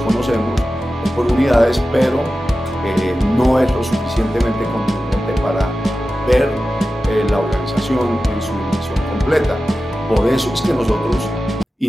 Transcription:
Already playing: string section A3 G#4 C#5
0.08 picked electric bass G#1, overdriven electric guitar C#4 E4 G#4 C#5, clean electric guitar C#4 A4, snare, ride
0.20 overdriven electric guitar E4 G#4 C#5
0.34 picked electric bass F#1, clean electric guitar B3 G#4, ride
0.55 picked electric bass E1, overdriven electric guitar E3 G#3 B3 E4 G#4 D5, string section E3 D4 G#4, clean electric guitar E4 C#5, kick, ride
0.81 picked electric bass E1, clean electric guitar D4 B4, ride
0.92 overdriven electric guitar B3 E4 G#4 D5
1.05 picked electric bass E1, snare, ride
1.28 picked electric bass E1, overdriven electric guitar B3 E4 G#4 D5, clean electric guitar C#4 A4, kick, ride
1.53 picked electric bass E1, clean electric guitar B3 G#4, kick, ride
1.76 picked electric bass E1, overdriven electric guitar B3 E4 G#4 D5, kick, ride
2.00 picked electric bass E1, overdriven electric guitar B3 E4 G#4 D5, clean electric guitar D4 A4, snare, ride
2.12 overdriven electric guitar B3 E4 G#4 D5
2.25 picked electric bass F#1, clean electric guitar D4 B4, ride
2.48 picked electric bass E1, overdriven electric guitar E3 G#3 B3 E4 G#4 D5, clean electric guitar E4 C#5, kick, ride
2.73 picked electric bass E1, clean electric guitar D4 B4, ride
2.83 overdriven electric guitar B3 E4 G#4 D5
2.97 picked electric bass E1, snare, ride
3.20 picked electric bass E1, overdriven electric guitar B3 E4 G#4 D5, clean electric guitar B3 G#4, kick, ride
3.44 picked electric bass E1, clean electric guitar G#3 E4, kick, ride
3.67 picked electric bass E1, overdriven electric guitar B3 E4 G#4 D5, kick, ride
3.91 picked electric bass E1, clean electric guitar G#3 E4, overdriven electric guitar B3 E4 G#4 D5, snare, ride
4.04 overdriven electric guitar B3 E4 G#4 D5
4.16 picked electric bass G#1, clean electric guitar B3 G#4, kick, open hi-hat, ride
4.40 picked electric bass A1, overdriven electric guitar A3 C#4 E4 G#4 C#5, string section A3 G#4 C#5, clean electric guitar E4 C#5, kick, hi-hat pedal, ride
4.64 picked electric bass A1, clean electric guitar D4 B4, snare, ride
4.76 overdriven electric guitar E4 G#4 C#5
4.88 picked electric bass A1, snare, ride
5.11 picked electric bass A1, overdriven electric guitar C#4 E4 G#4 C#5, clean electric guitar C#4 A4, kick, ride
5.36 picked electric bass A1, clean electric guitar C#4 G#4, kick, ride
5.60 picked electric bass A1, overdriven electric guitar C#4 E4 G#4 C#5, kick, ride
5.84 picked electric bass G#1, overdriven electric guitar C#4 E4 G#4 C#5, clean electric guitar C#4 A4, snare, ride
5.96 overdriven electric guitar E4 G#4 C#5
6.08 picked electric bass G#1, clean electric guitar D4 B4, ride
6.31 picked electric bass A1, overdriven electric guitar A3 C#4 E4 G#4 C#5, clean electric guitar E4 C#5, kick, ride
6.57 picked electric bass A1, clean electric guitar D4 B4, ride
6.68 overdriven electric guitar E4 G#4 C#5
6.80 picked electric bass A1, snare, ride
7.04 picked electric bass A1, overdriven electric guitar C#4 E4 G#4 C#5, clean electric guitar C#4 A4, kick, ride
7.28 picked electric bass A1, clean electric guitar C#4 G#4, kick, ride
7.52 picked electric bass A1, overdriven electric guitar C#4 E4 G#4 C#5, kick, ride
7.76 picked electric bass G#1, overdriven electric guitar C#4 E4 G#4 C#5, clean electric guitar C#4 A4, snare, ride
7.88 overdriven electric guitar E4 G#4 C#5
8.00 picked electric bass F#1, clean electric guitar B3 G#4, ride
8.24 picked electric bass E1, overdriven electric guitar E3 G#3 B3 E4 G#4 D5, string section E3 D4 G#4, clean electric guitar E4 C#5, kick, ride
8.48 picked electric bass E1, clean electric guitar D4 B4, snare, ride
8.60 overdriven electric guitar B3 E4 G#4 D5
8.72 picked electric bass E1, snare, ride
8.96 picked electric bass E1, overdriven electric guitar B3 E4 G#4 D5, clean electric guitar C#4 A4, kick, ride
9.20 picked electric bass E1, clean electric guitar B3 G#4, kick, ride
9.43 picked electric bass E1, overdriven electric guitar B3 E4 G#4 D5, kick, ride
9.67 picked electric bass E1, overdriven electric guitar B3 E4 G#4 D5, clean electric guitar D4 A4, snare, ride
9.79 overdriven electric guitar B3 E4 G#4 D5
9.92 picked electric bass G#1, clean electric guitar D4 B4, ride
10.16 picked electric bass A1, string section E3 A3 C#4, overdriven electric guitar A3 C#4 E4 G#4 C#5, clean electric guitar E4 C#5, kick, ride
10.40 picked electric bass A1, clean electric guitar B3 G#4, ride
10.52 overdriven electric guitar E4 G#4 C#5
10.64 picked electric bass A1, snare, ride
10.87 picked electric bass A1, overdriven electric guitar C#4 E4 G#4 C#5, clean electric guitar D4 B4, kick, ride
11.12 picked electric bass A1, clean electric guitar C#4 A4, kick, snare
11.24 snare
11.35 picked electric bass A1, overdriven electric guitar C#4 E4 G#4 C#5
11.48 snare
11.59 picked electric bass G#1, overdriven electric guitar C#4

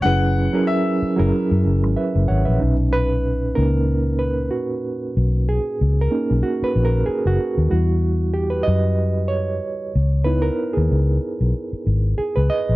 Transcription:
0.02 fingered electric bass F#1, reed electric piano F#3 C#4 E4 G#4 B4, grand piano F#5
0.53 reed electric piano F#3 C#4 E4 G#4 A#4
0.67 grand piano E5
1.02 muted fingered electric bass stroke
1.17 fingered electric bass F#1, reed electric piano F#3 C#4 E4 G#4 A#4
1.51 fingered electric bass F#2
1.65 fingered electric bass F#1
1.83 fingered electric bass G#1
1.96 reed electric piano B4 E5
2.15 fingered electric bass F#1
2.28 fingered electric bass G#1, reed electric piano C#5 F#5
2.45 fingered electric bass A#1, reed electric piano B4 E5
2.59 fingered electric bass B1, reed electric piano A#2 C#4 D#4
2.93 reed electric piano B4
3.55 fingered electric bass C#2, reed electric piano A#3 C#4 D#4 A#4
4.19 reed electric piano B4
4.51 reed electric piano F#4
5.17 fingered electric bass B1
5.49 reed electric piano G#4
5.81 fingered electric bass C#2
6.01 reed electric piano A#4
6.11 reed electric piano A#3 C#4 D#4
6.31 fingered electric bass B1
6.43 reed electric piano F#4
6.62 reed electric piano B4, muted fingered electric bass stroke
6.76 fingered electric bass A#1
6.85 reed electric piano A#4
7.06 reed electric piano G#4
7.26 fingered electric bass F#1, reed electric piano F#4
7.58 fingered electric bass D#2
7.70 fingered electric bass E2, reed electric piano G3 E4 F#4
8.34 reed electric piano G4
8.50 reed electric piano B4
8.63 reed electric piano D#5
8.68 fingered electric bass F#2
9.28 reed electric piano C#5
9.95 fingered electric bass C#2
10.24 reed electric piano B3 D#4 E4 B4
10.42 reed electric piano A#4
10.73 fingered electric bass D#2, reed electric piano G#4
10.91 fingered electric bass C#2
11.41 fingered electric bass B1
11.73 muted fingered electric bass stroke
11.87 fingered electric bass G#1
12.18 reed electric piano G#4, muted fingered electric bass stroke
12.36 fingered electric bass C#2, reed electric piano B4
12.50 reed electric piano D#5
12.69 fingered electric bass A#1

